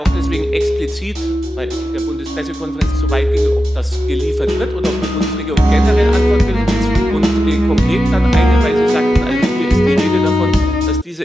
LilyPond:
<<
  \new Staff \with { instrumentName = "Vibraphone" } { \time 5/4 \key cis \dorian \tempo 4 = 109 cis'8 gis'4 r8 e'8 fis'8 e'4 cis'4 | dis'8 gis'4 r8 fis'8 gis'8 fis'4 dis'4 | cis'8 gis'4 r8 e'8 fis'8 e'4 cis'4 | dis'8 gis'4 r8 fis'8 gis'8 fis'4 dis'4 | }
  \new Staff \with { instrumentName = "Cello" } { \time 5/4 \key cis \dorian r1 r4 | r1 r4 | gis8. ais16 b8. ais16 ais8. gis4~ gis16 b8. b16 | ais8. ais16 b8. cis'16 b8. cis'16 dis'4. r8 | }
  \new Staff \with { instrumentName = "Grand piano" } { \clef bass \time 5/4 \key cis \dorian r1 r4 | r1 r4 | <b, fis dis'>1~ <b, fis dis'>4 | <b, fis dis'>1~ <b, fis dis'>4 | }
  \new Staff \with { instrumentName = "Upright bass" } { \clef bass \time 5/4 \key cis \dorian cis,1~ cis,4 | cis,1~ cis,4 | cis,4. gis,,4 cis,4. b,,4 | cis,8 r4 cis4 fis,4. cis,4 | }
  \new DrumStaff \with { instrumentName = "Drums" } \drummode { \time 5/4 <hh bd>8 hh8 hh8 hh8 hh8 hh8 hh8 hh8 hh8 hh8 | <hh bd>8 hh8 hh8 hh8 hh8 hh8 \tuplet 3/2 { sn8 r8 sn8 sn8 sn8 r8 } | <cymc bd>8 hh8 <hh sn>8 <hh bd>8 <hh sn>8 <hh bd>8 <hh sn>8 hh8 <hh bd>8 hh8 | <hh bd>8 hh8 <hh sn>8 <hh bd>8 <hh sn>8 <hh bd>8 <hh sn>8 hh8 <hh bd>8 hh8 | }
>>